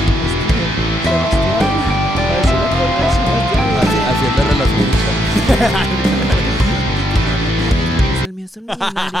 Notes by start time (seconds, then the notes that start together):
Already playing: G#1 E2 B2 E3 G#3 B3 E4
0.08 kick
0.21 E1 E3 G#3 B3 E4
0.49 A1 A2 E3 A3 C4 E4, kick, crash
0.77 A1 A2 E3 A3 C4 E4
1.04 E2 A2 E3 A3 C4 E4 C5 E5, crash
1.32 F#1 A2 E3 A3 C4 E4, kick
1.60 G1 G2 D3 G3 B3 D4 D5 G5, snare, crash
1.87 G1 G2 D3 G3 B3 D4 G5
1.92 D5
2.15 E1 G2 D3 G3 B3 D5, crash
2.19 D4 G4
2.43 F1 F2 C3 F3 A3 C4, kick
2.47 F4 C5 E5
2.71 F1 F3 A3 C4 F4, crash
2.75 C5 F5
2.99 F1 F3 A3 C4 F4 C5 F5
3.13 kick
3.26 C2 F3 A3 C4 F4, crash
3.54 G#1 F3 A3 C4 F4, kick
3.58 E5 G5
3.81 A1 A2 E3 A3 C4, snare, crash
3.85 E4 E5 A5
4.09 A1 A2 E3 A3 E4
4.14 C4
4.37 C2 A2 E3 A3 C4, kick
4.42 E4
4.51 kick
4.65 A1 A2 E3 A3 C4 E4, kick
4.80 snare
4.93 A1 A2 E3 A3, kick, crash
5.35 snare
5.49 C2 C3 G3 C4, kick, crash
6.04 snare, crash
6.32 A1 A2 E3 A3, kick
6.60 C2 C3 G3 C4, kick, crash
6.88 G1 G2 D3 G3
7.16 A1 A2 E3 A3, kick, crash
7.58 snare
7.71 E2 E3 B3 E4, kick, crash
7.99 C2 C3 G3 C4, kick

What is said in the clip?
este, Sebastián, va a decir la correa Ah, Sebastián y, Así, oye, así es la relación de Charlie. Oye, ¿tú, tú, ¿tú qué novio tienes? No, pues el mío es un millonario.